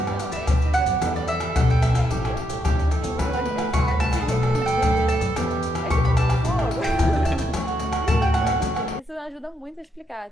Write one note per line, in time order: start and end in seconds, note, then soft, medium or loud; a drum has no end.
0.00 0.16 G2 medium
0.00 0.45 G3 medium
0.00 1.03 G4 medium
0.00 0.33 F#5 loud
0.07 0.44 B3 medium
0.07 0.44 D4 medium
0.07 0.18 G4 medium
0.07 0.19 B4 medium
0.07 0.19 D5 medium
0.07 pandeiro soft
0.07 tamborim medium
0.07 maracas soft
0.19 muted cavaquinho stroke soft
0.19 pandeiro medium
0.19 maracas medium
0.32 0.46 G4 medium
0.32 0.46 B4 medium
0.32 0.45 D5 medium
0.32 0.71 E5 medium
0.32 pandeiro medium
0.32 maracas medium
0.32 surdo soft
0.47 0.82 D2 medium
0.47 0.99 D3 medium
0.47 0.98 B3 medium
0.47 0.98 D4 medium
0.47 0.72 F#4 medium
0.47 0.73 G4 medium
0.47 0.73 B4 medium
0.47 0.74 D5 medium
0.47 pandeiro medium
0.47 tamborim medium
0.47 maracas medium
0.47 surdo loud
0.62 pandeiro soft
0.62 maracas soft
0.62 surdo soft
0.73 0.86 F#4 medium
0.73 0.87 G4 soft
0.73 0.86 B4 medium
0.73 0.85 D5 medium
0.73 1.12 F#5 medium
0.73 pandeiro medium
0.73 maracas medium
0.86 0.98 F#2 medium
0.86 1.01 G4 medium
0.86 1.00 B4 medium
0.86 1.00 D5 medium
0.86 pandeiro medium
0.86 maracas medium
0.86 surdo soft
1.01 1.48 E2 loud
1.01 1.53 E3 medium
1.01 1.52 B3 medium
1.01 1.14 D4 soft
1.01 1.52 D4 medium
1.01 1.14 G4 medium
1.01 1.52 G4 medium
1.01 2.11 A4 medium
1.01 1.15 B4 soft
1.01 1.15 E5 medium
1.01 pandeiro medium
1.01 tamborim medium
1.01 maracas medium
1.01 surdo medium
1.16 1.27 G4 medium
1.16 1.27 B4 medium
1.16 1.30 D5 medium
1.16 1.28 E5 medium
1.16 pandeiro soft
1.16 maracas soft
1.28 1.56 E5 medium
1.28 pandeiro medium
1.28 maracas medium
1.40 1.55 G4 medium
1.40 1.55 B4 medium
1.40 1.54 E5 medium
1.40 pandeiro medium
1.40 tamborim medium
1.40 maracas medium
1.56 2.02 B1 loud
1.56 2.08 B2 medium
1.56 1.79 B3 medium
1.56 1.69 D4 soft
1.56 1.79 D4 medium
1.56 1.69 G4 soft
1.56 1.79 G4 medium
1.56 1.69 B4 medium
1.56 1.69 E5 medium
1.56 1.70 F#5 medium
1.56 pandeiro medium
1.56 tamborim medium
1.56 maracas medium
1.56 surdo loud
1.70 1.96 G4 medium
1.70 1.95 B4 medium
1.70 1.93 E5 medium
1.70 1.83 G5 medium
1.70 pandeiro soft
1.70 maracas soft
1.82 1.99 B3 medium
1.82 1.99 D4 medium
1.82 1.99 G4 medium
1.82 2.88 E5 medium
1.82 pandeiro medium
1.82 tamborim medium
1.82 maracas medium
1.82 surdo soft
1.94 2.09 G4 medium
1.94 2.09 B4 medium
1.94 2.08 E5 medium
1.94 pandeiro medium
1.94 tamborim medium
1.94 maracas medium
1.94 surdo soft
2.10 2.34 A1 medium
2.10 2.62 A2 medium
2.10 2.19 G3 soft
2.10 2.19 C#4 medium
2.10 2.19 E4 medium
2.10 2.64 G4 medium
2.10 2.23 G4 soft
2.10 2.23 A4 medium
2.10 2.24 C#5 soft
2.10 2.23 G5 medium
2.10 pandeiro medium
2.10 maracas medium
2.10 surdo medium
2.24 2.61 G3 medium
2.24 2.61 C#4 medium
2.24 2.61 E4 medium
2.24 2.36 A4 medium
2.24 2.36 C#5 medium
2.24 2.37 G5 medium
2.24 pandeiro soft
2.24 tamborim medium
2.24 maracas soft
2.37 muted cavaquinho stroke soft
2.37 pandeiro medium
2.49 2.64 A4 medium
2.49 2.63 C#5 medium
2.49 2.63 G5 medium
2.49 pandeiro medium
2.49 maracas medium
2.49 surdo soft
2.64 2.99 E2 medium
2.64 3.17 E3 medium
2.64 3.15 G3 medium
2.64 3.15 C#4 medium
2.64 3.16 E4 medium
2.64 2.89 G4 medium
2.64 2.93 G4 medium
2.64 2.90 A4 medium
2.64 2.91 C#5 medium
2.64 2.92 G5 medium
2.64 pandeiro medium
2.64 tamborim medium
2.64 maracas medium
2.64 surdo medium
2.79 pandeiro soft
2.79 maracas soft
2.79 surdo soft
2.91 3.04 G4 soft
2.91 3.20 A4 medium
2.91 3.04 A4 medium
2.91 3.03 C#5 medium
2.91 3.02 G5 medium
2.91 pandeiro medium
2.91 maracas medium
3.04 3.16 E2 medium
3.04 3.18 A4 medium
3.04 3.18 C#5 medium
3.04 3.17 G5 medium
3.04 pandeiro medium
3.04 maracas medium
3.04 surdo soft
3.19 3.65 D2 loud
3.19 3.71 D3 medium
3.19 3.42 A3 medium
3.19 3.42 B3 medium
3.19 3.31 D4 soft
3.19 3.43 F#4 medium
3.19 3.32 A4 medium
3.19 4.01 B4 loud
3.19 3.32 B4 medium
3.19 3.32 F#5 medium
3.19 pandeiro medium
3.19 tamborim medium
3.19 maracas medium
3.19 surdo medium
3.33 3.44 A4 medium
3.33 3.45 B4 medium
3.33 3.45 F#5 medium
3.33 pandeiro soft
3.33 maracas soft
3.45 3.69 A3 medium
3.45 3.69 B3 medium
3.45 3.69 F#4 medium
3.45 muted cavaquinho stroke soft
3.45 pandeiro medium
3.58 3.72 A4 medium
3.58 3.72 B4 medium
3.58 3.71 F#5 medium
3.58 pandeiro medium
3.58 tamborim medium
3.58 maracas medium
3.73 4.19 C2 loud
3.73 4.25 A2 medium
3.73 3.90 A3 medium
3.73 3.90 B3 medium
3.73 3.86 D4 medium
3.73 3.90 F#4 medium
3.73 3.86 A4 medium
3.73 3.86 B4 soft
3.73 3.86 F#5 medium
3.73 3.86 C#6 loud
3.73 pandeiro medium
3.73 tamborim medium
3.73 maracas medium
3.73 surdo loud
3.87 4.13 A4 medium
3.87 4.12 B4 medium
3.87 4.11 F#5 medium
3.87 4.00 B5 medium
3.87 pandeiro soft
3.87 maracas soft
4.00 4.16 A3 medium
4.00 4.17 B3 medium
4.00 4.17 F#4 medium
4.00 4.60 A5 loud
4.00 pandeiro medium
4.00 tamborim medium
4.00 maracas medium
4.00 surdo soft
4.12 4.27 A4 medium
4.12 4.26 B4 medium
4.12 4.26 F#5 medium
4.12 pandeiro medium
4.12 tamborim medium
4.12 maracas medium
4.12 surdo soft
4.21 4.29 G#4 medium
4.27 4.51 B1 medium
4.27 4.80 B2 medium
4.27 4.36 A3 medium
4.27 4.40 D4 soft
4.27 4.36 D4 medium
4.27 4.37 F#4 medium
4.27 5.38 A4 loud
4.27 4.41 A4 soft
4.27 4.41 B4 soft
4.27 4.40 D5 medium
4.27 pandeiro medium
4.27 maracas medium
4.27 surdo medium
4.42 4.78 A3 medium
4.42 4.79 D4 medium
4.42 4.79 F#4 medium
4.42 4.53 A4 medium
4.42 4.53 B4 medium
4.42 4.54 D5 medium
4.42 pandeiro soft
4.42 tamborim medium
4.42 maracas soft
4.54 muted cavaquinho stroke soft
4.54 pandeiro medium
4.62 4.66 A5 medium
4.66 4.81 A4 medium
4.66 4.80 B4 medium
4.66 4.80 D5 medium
4.66 5.08 G5 medium
4.66 pandeiro medium
4.66 maracas medium
4.66 surdo soft
4.81 5.17 F#2 medium
4.81 5.34 F#3 medium
4.81 5.18 A3 medium
4.81 5.06 D4 medium
4.81 5.18 D4 medium
4.81 5.18 F#4 medium
4.81 5.06 A4 medium
4.81 5.07 B4 medium
4.81 5.08 D5 medium
4.81 pandeiro medium
4.81 tamborim medium
4.81 maracas medium
4.81 surdo loud
4.97 pandeiro soft
4.97 maracas soft
4.97 surdo soft
5.07 5.21 D4 medium
5.07 5.21 A4 medium
5.07 5.20 B4 medium
5.07 5.19 D5 medium
5.07 5.34 A5 medium
5.07 pandeiro medium
5.07 maracas medium
5.20 5.33 F#2 medium
5.20 5.35 A4 medium
5.20 5.34 B4 medium
5.20 5.34 D5 medium
5.20 pandeiro medium
5.20 maracas medium
5.20 surdo soft
5.35 5.82 E2 loud
5.35 5.88 E3 medium
5.35 5.48 D4 soft
5.35 5.72 D4 medium
5.35 5.49 G4 soft
5.35 6.46 G4 loud
5.35 5.72 G4 medium
5.35 5.49 B4 medium
5.35 5.72 B4 medium
5.35 5.49 E5 medium
5.35 pandeiro medium
5.35 tamborim medium
5.35 maracas medium
5.35 surdo medium
5.50 5.61 G4 medium
5.50 5.62 B4 medium
5.50 5.62 E5 medium
5.50 pandeiro soft
5.50 maracas soft
5.62 muted cavaquinho stroke soft
5.62 pandeiro medium
5.62 maracas medium
5.74 5.89 G4 medium
5.74 5.89 B4 medium
5.74 5.88 E5 medium
5.74 pandeiro medium
5.74 tamborim medium
5.74 maracas medium
5.89 6.37 B1 loud
5.89 6.42 B2 medium
5.89 6.02 D4 soft
5.89 6.14 D4 medium
5.89 6.03 G4 soft
5.89 6.14 G4 medium
5.89 6.03 B4 medium
5.89 6.14 B4 medium
5.89 6.02 E5 medium
5.89 6.03 C#6 loud
5.89 pandeiro medium
5.89 tamborim medium
5.89 maracas medium
5.89 surdo loud
6.04 6.30 G4 medium
6.04 6.29 B4 medium
6.04 6.28 E5 medium
6.04 6.10 B5 medium
6.04 pandeiro soft
6.04 maracas soft
6.17 6.35 D4 medium
6.17 6.35 G4 medium
6.17 6.35 B4 medium
6.17 6.83 A5 loud
6.17 pandeiro medium
6.17 tamborim medium
6.17 maracas medium
6.29 6.43 G4 medium
6.29 6.43 B4 medium
6.29 6.43 E5 medium
6.29 pandeiro medium
6.29 tamborim medium
6.29 maracas medium
6.29 surdo soft
6.44 6.68 A1 medium
6.44 6.96 A2 medium
6.44 6.53 G3 medium
6.44 6.53 C#4 medium
6.44 7.55 E4 loud
6.44 6.54 E4 medium
6.44 6.57 G4 soft
6.44 6.57 A4 soft
6.44 6.58 C#5 soft
6.44 6.57 G5 medium
6.44 pandeiro medium
6.44 maracas medium
6.44 surdo medium
6.58 6.95 G3 medium
6.58 6.95 C#4 medium
6.58 6.96 E4 medium
6.58 6.70 A4 medium
6.58 6.70 C#5 medium
6.58 6.70 G5 medium
6.58 pandeiro soft
6.58 tamborim medium
6.58 maracas soft
6.71 muted cavaquinho stroke soft
6.71 pandeiro medium
6.83 6.97 A4 medium
6.83 6.97 C#5 medium
6.83 6.97 G5 medium
6.83 7.25 G5 medium
6.83 pandeiro medium
6.83 maracas medium
6.83 surdo soft
6.98 7.34 E2 medium
6.98 7.51 E3 medium
6.98 7.34 G3 medium
6.98 7.34 C#4 medium
6.98 7.34 E4 medium
6.98 7.23 G4 medium
6.98 7.24 A4 medium
6.98 7.24 C#5 medium
6.98 7.25 G5 medium
6.98 pandeiro medium
6.98 tamborim medium
6.98 maracas medium
6.98 surdo loud
7.13 pandeiro soft
7.13 maracas soft
7.13 surdo soft
7.24 7.38 G4 soft
7.24 7.38 A4 medium
7.24 7.37 C#5 medium
7.24 7.36 G5 medium
7.24 7.33 A5 medium
7.24 pandeiro medium
7.24 maracas medium
7.38 7.51 C#2 medium
7.38 7.52 A4 medium
7.38 7.52 C#5 medium
7.38 7.51 G5 medium
7.38 pandeiro medium
7.38 maracas medium
7.38 surdo soft
7.53 8.00 D2 loud
7.53 8.05 D3 medium
7.53 7.70 F#3 medium
7.53 7.70 A3 medium
7.53 7.70 C#4 medium
7.53 7.66 D4 soft
7.53 8.99 F#4 loud
7.53 7.66 A4 soft
7.53 7.66 C#5 medium
7.53 7.66 F#5 medium
7.53 pandeiro medium
7.53 tamborim medium
7.53 maracas medium
7.53 surdo medium
7.67 7.78 A4 medium
7.67 7.79 C#5 medium
7.67 7.79 F#5 medium
7.67 pandeiro soft
7.67 maracas soft
7.79 7.96 F#3 medium
7.79 7.96 A3 medium
7.79 7.96 C#4 medium
7.79 muted cavaquinho stroke soft
7.79 pandeiro medium
7.79 maracas medium
7.92 8.06 A4 medium
7.92 8.06 C#5 medium
7.92 8.05 F#5 medium
7.92 pandeiro medium
7.92 tamborim medium
7.92 maracas medium
8.06 8.54 A1 loud
8.06 8.59 A2 medium
8.06 8.31 F#3 medium
8.06 8.31 A3 medium
8.06 8.31 C#4 medium
8.06 8.20 D4 soft
8.06 8.20 A4 soft
8.06 8.20 C#5 medium
8.06 8.20 F#5 medium
8.06 8.21 A5 loud
8.06 pandeiro medium
8.06 tamborim medium
8.06 maracas medium
8.06 surdo loud
8.21 8.46 A4 medium
8.21 8.46 C#5 medium
8.21 8.44 F#5 medium
8.21 8.27 G5 medium
8.21 pandeiro soft
8.21 maracas soft
8.34 8.43 F#3 medium
8.34 8.43 A3 medium
8.34 8.43 C#4 medium
8.34 8.99 F#5 loud
8.34 pandeiro medium
8.34 tamborim medium
8.34 maracas medium
8.34 surdo soft
8.46 8.57 F#3 medium
8.46 8.57 A3 medium
8.46 8.57 C#4 medium
8.46 8.60 A4 medium
8.46 8.60 C#5 medium
8.46 8.60 F#5 medium
8.46 pandeiro medium
8.46 tamborim medium
8.46 maracas medium
8.46 surdo soft
8.61 8.85 D2 medium
8.61 8.99 D3 medium
8.61 8.70 F#3 soft
8.61 8.70 A3 medium
8.61 8.71 C#4 medium
8.61 8.74 D4 soft
8.61 8.74 A4 medium
8.61 8.75 C#5 medium
8.61 8.74 F#5 medium
8.61 pandeiro medium
8.61 maracas medium
8.61 surdo medium
8.75 8.99 F#3 medium
8.75 8.99 A3 medium
8.75 8.99 C#4 medium
8.75 8.87 A4 medium
8.75 8.87 C#5 medium
8.75 8.87 F#5 medium
8.75 pandeiro soft
8.75 tamborim medium
8.75 maracas soft
8.87 muted cavaquinho stroke soft
8.87 pandeiro medium